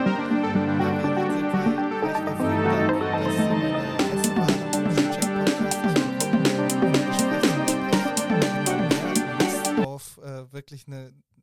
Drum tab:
HH |----------------|----------------|--o---o---o---o-|--o---o---o---o-|
SD |----------------|----------------|o---o---o---o---|o---o---o---o---|
T2 |----------------|----------------|---o---o-------o|---o---o----o---|

HH |--o---o---o---o-|
SD |o---o---o---o---|
T2 |---o---o-------o|